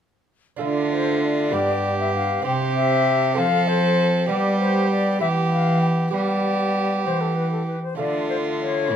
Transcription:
0.56 1.48 D4 soft
0.56 1.49 F4 soft
0.56 1.50 A4 soft
0.61 1.49 D3 soft
0.61 1.54 D3 medium
0.61 1.55 A3 medium
0.61 1.55 F4 medium
0.61 0.94 D5 medium
0.93 1.23 C5 medium
1.23 1.98 D5 medium
1.49 2.44 G2 medium
1.49 2.40 D4 soft
1.49 2.41 G4 soft
1.49 2.42 B4 soft
1.53 2.41 G2 medium
1.53 2.45 B3 medium
1.53 2.45 G4 medium
2.00 2.15 E5 medium
2.15 2.45 F5 medium
2.42 3.38 C3 medium
2.42 3.33 C3 medium
2.42 3.32 C4 soft
2.42 3.35 C4 medium
2.42 3.33 G4 soft
2.42 3.34 C5 soft
2.46 3.40 G4 medium
2.46 2.53 G5 medium
2.75 3.36 E5 medium
3.33 4.31 F3 medium
3.33 4.25 F3 medium
3.33 4.24 C4 soft
3.33 4.30 C4 medium
3.33 4.25 A4 soft
3.33 4.26 C5 soft
3.33 3.69 F5 loud
3.38 4.29 A4 medium
3.68 4.29 C5 medium
4.26 5.22 G3 medium
4.26 5.17 G3 medium
4.26 5.20 B3 medium
4.26 5.17 G4 soft
4.26 5.20 G4 medium
4.26 5.18 D5 soft
4.26 4.59 D5 medium
4.60 4.90 C5 medium
4.91 5.20 D5 medium
5.19 6.12 E3 medium
5.19 6.09 E3 soft
5.19 6.11 B3 medium
5.19 6.09 G4 soft
5.19 6.12 G4 medium
5.19 6.10 B4 soft
5.19 5.28 E5 medium
5.52 5.81 F5 medium
5.82 5.89 G5 medium
6.11 7.07 G3 medium
6.11 7.02 G3 soft
6.11 7.64 B3 medium
6.11 7.93 G4 soft
6.11 7.75 G4 medium
6.11 7.94 B4 soft
6.11 7.04 D5 medium
7.06 7.78 E3 medium
7.06 7.75 E3 soft
7.06 7.22 C5 medium
7.21 7.37 A4 medium
7.35 7.51 B4 medium
7.52 7.66 A4 medium
7.67 7.82 B4 medium
7.83 7.98 C5 medium
7.95 8.92 D3 medium
7.95 8.87 D3 soft
7.95 8.86 A3 soft
7.95 8.87 A3 medium
7.95 8.87 F4 soft
7.95 8.93 F4 medium
7.95 8.88 A4 soft
7.95 8.29 D5 medium
8.30 8.36 C5 medium
8.61 8.95 C#5 medium
8.87 8.95 A2 soft
8.87 8.95 A2 medium
8.87 8.95 E3 soft
8.87 8.95 A3 soft
8.87 8.95 A3 medium
8.87 8.95 A4 soft
8.91 8.95 E4 medium

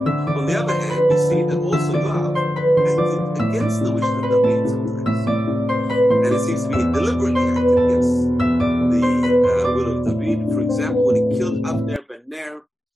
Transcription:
0.00 0.69 C5 medium
0.00 0.27 D5 medium
0.00 0.68 C6 medium
0.00 0.26 D6 medium
0.06 0.26 D3 medium
0.06 1.73 E5 medium
0.06 1.20 E6 loud
0.27 1.08 D3 medium
0.27 1.94 D5 medium
0.27 1.49 D6 medium
0.48 1.30 F3 medium
0.68 0.96 C5 medium
0.68 0.96 C6 medium
0.90 2.41 B4 medium
0.90 2.25 B5 medium
1.10 1.71 D3 medium
1.10 3.31 A4 medium
1.10 2.55 A5 medium
1.31 1.51 F3 medium
1.52 2.13 F3 medium
1.72 1.92 D3 medium
1.72 3.40 E5 medium
1.72 2.86 E6 loud
1.93 2.75 D3 medium
1.93 2.98 D5 medium
1.93 2.97 D6 medium
2.14 2.96 F3 medium
2.35 2.62 C5 medium
2.35 2.62 C6 medium
2.56 2.83 B4 medium
2.56 2.83 B5 medium
2.77 3.39 D3 medium
2.77 4.02 C5 medium
2.77 4.02 C6 medium
2.98 3.17 F3 medium
2.98 3.61 D5 medium
2.98 3.60 D6 medium
3.18 3.39 F3 medium
3.39 3.58 A2 medium
3.39 5.06 E5 medium
3.39 4.53 E6 loud
3.60 4.42 A2 medium
3.60 5.27 D5 medium
3.60 4.82 D6 medium
3.81 4.63 C3 medium
4.02 4.29 C5 medium
4.02 4.29 C6 medium
4.23 5.75 B4 medium
4.23 5.58 B5 medium
4.43 5.04 A2 medium
4.43 6.64 A4 medium
4.43 5.88 A5 medium
4.65 4.84 C3 medium
4.85 5.46 C3 medium
5.06 5.25 A2 medium
5.06 6.73 E5 medium
5.06 6.20 E6 loud
5.27 6.09 A2 medium
5.27 6.32 D5 medium
5.27 6.31 D6 medium
5.47 6.30 C3 medium
5.69 5.96 C5 medium
5.69 5.96 C6 medium
5.90 6.16 B4 medium
5.90 6.16 B5 medium
6.10 6.73 A2 medium
6.10 7.35 C5 medium
6.10 7.35 C6 medium
6.31 6.50 C3 medium
6.31 6.94 D5 medium
6.31 6.93 D6 medium
6.52 6.73 C3 medium
6.73 6.92 E2 loud
6.73 8.40 E5 medium
6.73 7.86 E6 loud
6.93 7.75 E2 medium
6.93 8.60 D5 medium
6.93 8.15 D6 medium
7.15 7.96 B2 medium
7.35 7.62 C5 medium
7.35 7.62 C6 medium
7.56 9.08 B4 medium
7.56 8.91 B5 loud
7.77 8.38 E2 medium
7.77 9.97 A4 medium
7.77 9.22 A5 medium
7.98 8.17 B2 medium
8.19 8.79 B2 medium
8.39 8.59 E2 medium
8.39 10.06 E5 medium
8.39 9.53 E6 loud
8.60 9.42 E2 medium
8.60 9.65 D5 medium
8.60 9.64 D6 medium
8.81 9.63 B2 medium
9.02 9.29 C5 medium
9.02 9.29 C6 medium
9.23 9.50 B4 medium
9.23 9.50 B5 medium
9.44 10.06 E2 medium
9.44 10.68 C5 medium
9.44 10.74 C6 medium
9.64 9.84 B2 medium
9.64 10.26 D5 medium
9.64 10.86 D6 medium
9.85 10.06 B2 medium
10.06 10.26 A2 medium
10.06 11.73 E4 medium
10.06 11.72 E5 loud
10.27 11.09 A2 medium
10.27 11.94 D4 medium
10.27 11.93 D5 medium
10.48 11.30 C3 medium
10.69 10.95 C4 medium
10.69 10.95 C5 medium
10.89 11.96 B3 medium
10.89 11.96 B4 medium
11.10 11.71 A2 medium
11.10 11.96 A3 medium
11.10 11.96 A4 medium
11.31 11.50 C3 medium
11.52 11.96 C3 medium
11.72 11.92 A2 medium
11.72 11.96 E4 medium
11.72 11.96 E5 loud

